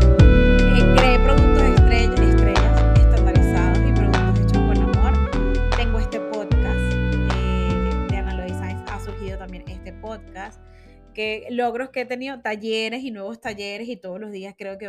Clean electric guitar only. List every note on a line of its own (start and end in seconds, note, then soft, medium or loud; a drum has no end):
0.00 0.20 E4 medium
0.00 0.20 G4 medium
0.00 0.20 C#5 medium
0.00 0.17 E5 medium
0.59 muted clean electric guitar stroke medium
0.80 0.99 E4 medium
0.80 0.99 F#4 medium
0.80 0.99 C#5 medium
1.38 muted clean electric guitar stroke medium
1.59 1.78 E4 medium
1.59 1.78 F#4 medium
1.59 1.78 D5 medium
2.17 2.38 E4 medium
2.17 2.38 F#4 medium
2.17 2.38 A4 loud
2.96 muted clean electric guitar stroke medium
3.17 3.36 E4 medium
3.17 3.36 F#4 medium
3.17 3.36 C#5 medium
3.75 muted clean electric guitar stroke medium
3.96 4.14 C#4 medium
3.96 4.14 F#4 medium
3.96 4.15 G4 medium
3.96 4.14 A4 medium
4.54 muted clean electric guitar stroke medium
4.75 4.93 C#4 medium
4.75 4.93 F#4 medium
4.75 4.94 G4 medium
4.75 4.94 B4 medium
5.33 5.54 C#4 medium
5.33 5.54 F#4 medium
5.33 5.54 G4 medium
5.33 5.54 B4 medium
6.12 6.76 D4 medium
6.12 6.76 A4 medium
6.12 6.76 C#5 loud
6.91 muted clean electric guitar stroke medium
7.12 7.30 D4 medium
7.12 7.30 A4 medium
7.12 7.30 B4 medium
7.70 muted clean electric guitar stroke medium
7.91 8.09 D4 medium
7.91 8.09 A4 medium
7.91 8.09 C#5 medium
8.48 8.70 D4 medium
8.48 8.70 A4 medium
8.48 8.70 D5 loud
9.27 muted clean electric guitar stroke medium
9.49 9.67 D4 medium
9.49 9.67 A4 medium
9.49 9.67 C#5 medium
10.06 muted clean electric guitar stroke medium
10.27 10.46 E4 medium
10.27 10.46 G4 medium
10.27 10.46 D5 medium
10.85 muted clean electric guitar stroke medium
11.06 11.25 E4 medium
11.06 11.25 G4 medium
11.06 11.25 D5 medium
11.64 11.85 E4 medium
11.64 11.85 G4 medium
11.64 11.85 D5 medium
12.43 muted clean electric guitar stroke medium
12.64 12.83 E4 medium
12.64 12.83 G4 medium
12.64 12.83 D5 medium